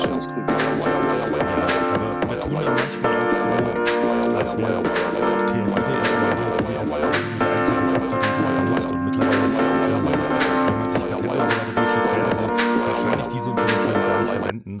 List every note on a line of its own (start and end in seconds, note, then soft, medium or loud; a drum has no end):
0.00 0.18 F1 loud
0.00 2.18 D3 medium
0.00 0.44 C4 medium
0.00 0.44 D4 medium
0.00 2.20 D4 medium
0.00 0.44 F4 medium
0.00 2.19 F4 medium
0.00 0.44 C5 medium
0.04 kick loud
0.04 closed hi-hat soft
0.48 1.27 A1 medium
0.48 0.71 C4 medium
0.48 0.71 D4 medium
0.48 0.71 F4 medium
0.48 0.71 A4 medium
0.48 clap soft
0.48 closed hi-hat medium
0.59 clap loud
0.59 closed hi-hat soft
0.86 1.10 C4 medium
0.86 1.10 D4 medium
0.86 1.10 F4 medium
0.86 1.10 A4 loud
1.03 closed hi-hat medium
1.13 closed hi-hat soft
1.30 1.66 D2 medium
1.40 1.55 C4 medium
1.40 1.55 D4 medium
1.40 1.55 F4 medium
1.40 1.55 A4 loud
1.40 kick loud
1.57 2.21 C4 medium
1.57 2.21 D4 medium
1.57 2.21 F4 medium
1.57 2.21 A4 loud
1.57 closed hi-hat medium
1.68 1.82 C2 loud
1.68 clap loud
1.68 closed hi-hat soft
1.95 kick loud
2.12 closed hi-hat medium
2.22 2.48 G1 medium
2.22 6.55 G3 medium
2.22 6.55 A#3 loud
2.22 14.50 F4 medium
2.22 kick loud
2.22 closed hi-hat soft
2.49 2.75 G1 medium
2.66 2.78 A#3 medium
2.66 2.78 D4 medium
2.66 2.78 F4 medium
2.66 2.78 A4 medium
2.66 closed hi-hat medium
2.77 clap loud
2.77 closed hi-hat soft
3.04 3.72 A#3 loud
3.04 3.72 D4 medium
3.04 3.72 F4 medium
3.04 3.72 A4 loud
3.21 closed hi-hat medium
3.31 3.46 G1 medium
3.31 closed hi-hat soft
3.48 3.73 F1 loud
3.59 kick loud
3.75 4.81 A#3 medium
3.75 4.81 D4 medium
3.75 4.81 F4 medium
3.75 4.81 A#4 medium
3.75 closed hi-hat medium
3.86 clap loud
3.86 closed hi-hat medium
4.03 4.55 A#1 loud
4.30 closed hi-hat medium
4.40 kick loud
4.40 closed hi-hat medium
4.57 4.82 F1 loud
4.84 5.09 F1 loud
4.84 5.07 A#3 medium
4.84 5.07 D4 medium
4.84 5.07 F4 medium
4.84 5.07 A4 medium
4.84 kick medium
4.84 clap soft
4.84 closed hi-hat medium
4.95 clap loud
4.95 closed hi-hat medium
5.12 5.21 G1 medium
5.22 5.37 G1 medium
5.22 5.47 A#3 medium
5.22 5.47 D4 medium
5.22 5.47 F4 medium
5.22 5.47 A4 medium
5.39 closed hi-hat medium
5.50 closed hi-hat medium
5.67 6.03 G1 medium
5.77 5.91 A#3 medium
5.77 5.91 D4 medium
5.77 5.91 F4 medium
5.77 5.91 A4 loud
5.77 kick loud
5.94 6.58 A#3 medium
5.94 6.58 D4 medium
5.94 6.58 F4 medium
5.94 6.58 A4 loud
5.94 closed hi-hat medium
6.04 6.18 F1 loud
6.04 clap loud
6.04 closed hi-hat medium
6.21 6.57 F1 medium
6.31 kick medium
6.48 closed hi-hat medium
6.58 6.84 D2 medium
6.58 10.91 D3 medium
6.58 10.91 C4 medium
6.58 kick loud
6.58 closed hi-hat medium
6.86 7.12 D2 loud
7.03 7.15 C4 medium
7.03 7.15 D4 medium
7.03 7.15 F4 medium
7.03 7.15 A4 medium
7.03 closed hi-hat medium
7.13 cross-stick medium
7.13 clap loud
7.13 closed hi-hat medium
7.40 8.08 C4 medium
7.40 8.08 D4 medium
7.40 8.08 F4 medium
7.40 8.08 A4 loud
7.57 closed hi-hat medium
7.68 7.82 D2 medium
7.68 closed hi-hat soft
7.76 closed hi-hat soft
7.85 8.09 C2 medium
7.85 closed hi-hat soft
7.90 closed hi-hat soft
7.95 kick loud
8.12 9.17 C4 medium
8.12 9.17 D4 medium
8.12 9.17 F4 medium
8.12 9.17 C5 medium
8.12 closed hi-hat medium
8.22 clap loud
8.22 closed hi-hat medium
8.39 8.91 F1 medium
8.67 closed hi-hat medium
8.77 kick loud
8.77 closed hi-hat medium
9.21 10.00 A1 medium
9.21 9.44 C4 medium
9.21 9.44 D4 medium
9.21 9.44 F4 medium
9.21 9.44 A4 medium
9.21 clap soft
9.21 closed hi-hat medium
9.31 cross-stick medium
9.31 clap loud
9.31 closed hi-hat medium
9.59 9.83 C4 medium
9.59 9.83 D4 medium
9.59 9.83 F4 medium
9.59 9.83 A4 loud
9.76 closed hi-hat medium
9.86 closed hi-hat medium
10.03 10.39 D2 medium
10.13 10.28 C4 medium
10.13 10.28 D4 medium
10.13 10.28 F4 medium
10.13 10.28 A4 loud
10.13 kick loud
10.30 10.94 C4 medium
10.30 10.94 D4 medium
10.30 10.94 F4 medium
10.30 10.94 A4 loud
10.30 cross-stick soft
10.30 closed hi-hat medium
10.40 10.55 C2 loud
10.40 clap loud
10.40 closed hi-hat medium
10.57 cross-stick medium
10.68 kick loud
10.85 closed hi-hat medium
10.95 11.21 G1 medium
10.95 14.50 G3 medium
10.95 14.50 A#3 medium
10.95 kick loud
10.95 closed hi-hat medium
11.23 11.48 G1 loud
11.39 11.51 A#3 medium
11.39 11.51 D4 medium
11.39 11.51 F4 medium
11.39 11.51 A4 medium
11.39 closed hi-hat medium
11.50 cross-stick soft
11.50 clap loud
11.50 closed hi-hat medium
11.77 12.44 A#3 loud
11.77 12.44 D4 medium
11.77 12.44 F4 medium
11.77 12.44 A4 loud
11.94 closed hi-hat medium
12.04 12.18 G1 loud
12.04 closed hi-hat medium
12.21 12.46 F1 loud
12.31 kick loud
12.48 13.53 A#3 medium
12.48 13.53 D4 medium
12.48 13.53 F4 medium
12.48 13.53 A#4 medium
12.48 closed hi-hat medium
12.58 clap loud
12.58 closed hi-hat medium
12.76 13.27 A#1 loud
13.03 closed hi-hat medium
13.13 kick loud
13.13 closed hi-hat medium
13.57 13.80 A#3 medium
13.57 13.80 D4 medium
13.57 13.80 F4 medium
13.57 13.80 A4 medium
13.57 clap soft
13.57 closed hi-hat medium
13.68 cross-stick soft
13.68 clap loud
13.68 closed hi-hat medium
13.84 13.93 G1 medium
13.95 14.36 G1 medium
13.95 14.19 A#3 medium
13.95 14.19 D4 medium
13.95 14.19 F4 medium
13.95 14.19 A4 loud
14.12 closed hi-hat soft
14.19 closed hi-hat soft
14.22 closed hi-hat medium
14.28 closed hi-hat soft
14.39 14.48 G1 medium